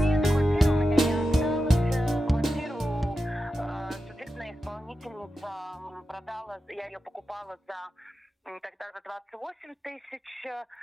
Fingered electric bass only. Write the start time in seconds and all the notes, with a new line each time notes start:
Already playing: G#1
0.24 F#1
0.61 F#1
1.34 G#1
1.70 A#1
2.30 D2
2.80 A#1
3.17 A#1
3.53 A#1
4.27 D2
4.63 D#2
5.22 F#2
5.74 D#2
6.10 D#2
6.46 D#2
6.83 A#1
7.19 C#2
7.41 D#2